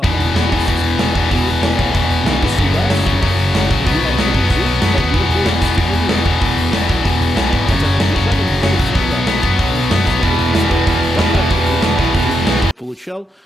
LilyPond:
<<
  \new Staff \with { instrumentName = "Distorted electric guitar" } { \clef bass \time 4/4 \key fis \mixolydian \tempo 4 = 188 <e, b, e>4 <e, b, e>8 <e, b, e>8 <e, b, e>4 <e, b, e>8 <e, b, e>8 | <e, b, e>4 <e, b, e>8 <e, b, e>8 <e, b, e>4 <e, b, e>8 <e, b, e>8 | <fis, cis fis>4 <fis, cis fis>8 <fis, cis fis>8 <fis, cis fis>4 <fis, cis fis>8 <fis, cis fis>8 | <b, fis b>4 <b, fis b>8 <b, fis b>8 <b, fis b>4 <b, fis b>8 <b, fis b>8 |
<e, b, e>4 <e, b, e>8 <e, b, e>8 <e, b, e>4 <e, b, e>8 <e, b, e>8 | <e, b, e>4 <e, b, e>8 <e, b, e>8 <e, b, e>4 <e, b, e>8 <e, b, e>8 | <fis, cis fis>4 <fis, cis fis>8 <fis, cis fis>8 <fis, cis fis>4 <fis, cis fis>8 <fis, cis fis>8 | <b, fis b>4 <b, fis b>8 <b, fis b>8 <b, fis b>4 <b, fis b>8 <b, fis b>8 |
<e, b, e>4 <e, b, e>8 <e, b, e>8 <e, b, e>4 <e, b, e>8 <e, b, e>8 | <e, b, e>4 <e, b, e>8 <e, b, e>8 <e, b, e>4 <e, b, e>8 <e, b, e>8 | }
  \new Staff \with { instrumentName = "Overdriven electric guitar" } { \clef bass \time 4/4 \key fis \mixolydian r1 | r1 | r1 | r1 |
r1 | r1 | r1 | r1 |
<e, b, e>4 <e, b, e>8 <e, b, e>8 <e, b, e>4 <e, b, e>8 <e, b, e>8 | <e, b, e>4 <e, b, e>8 <e, b, e>8 <e, b, e>4 <e, b, e>8 <e, b, e>8 | }
  \new Staff \with { instrumentName = "Picked electric bass" } { \clef bass \time 4/4 \key fis \mixolydian e,,8 e,,8 e,,8 e,,8 e,8 e,,8 e,,8 e,,8 | e,,8 e,,8 e,,8 b,,8 e,,8 e,,8 b,,8 gis,,8 | fis,,8 fis,,8 fis,,8 fis,,8 fis,8 fis,,8 fis,,8 ais,,8 | b,,8 b,,8 b,,8 fis,8 b,,8 b,,8 fis,8 dis,8 |
e,,8 e,,8 e,,8 e,,8 e,8 e,,8 e,,8 e,,8 | e,,8 e,,8 e,,8 b,,8 e,,8 e,,8 b,,8 gis,,8 | fis,,8 fis,,8 fis,,8 fis,,8 fis,8 fis,,8 fis,,8 ais,,8 | b,,8 b,,8 b,,8 fis,8 b,,8 b,,8 fis,8 b,,8 |
e,,8 e,,8 e,,8 e,,8 e,8 e,,8 e,,8 e,,8 | e,,8 e,,8 e,,8 b,,8 e,,8 e,,8 b,,8 f,,8 | }
  \new DrumStaff \with { instrumentName = "Drums" } \drummode { \time 4/4 <hho bd>8 hho8 <hho sn>8 <hho bd>8 <hho bd>8 hho8 <hho sn>8 <hho bd>8 | <hho bd>8 hho8 <hho sn>8 <hho bd>8 <hho bd>8 hho8 <hho sn>8 <hho bd>8 | <hho bd>8 hho8 <hho sn>8 <hho bd>8 <hho bd>8 hho8 <hho sn>8 <hho bd>8 | <hho bd>8 hho8 <hho sn>8 <hho bd>8 <hho bd>8 hho8 <hho sn>8 <hho bd>8 |
<hho bd>8 hho8 <hho sn>8 <hho bd>8 <hho bd>8 hho8 <hho sn>8 <hho bd>8 | <hho bd>8 hho8 <hho sn>8 <hho bd>8 <hho bd>8 hho8 <hho sn>8 <hho bd>8 | <hho bd>8 hho8 <hho sn>8 <hho bd>8 <hho bd>8 hho8 <hho sn>8 <hho bd>8 | <hho bd>8 hho8 <hho sn>8 <hho bd>8 <hho bd>8 hho8 <hho sn>8 <hho bd>8 |
<hho bd>8 hho8 <hho sn>8 <hho bd>8 <hho bd>8 hho8 <hho sn>8 <hho bd>8 | <hho bd>8 hho8 <hho sn>8 <hho bd>8 <hho bd>8 hho8 <hho sn>8 <hho bd>8 | }
>>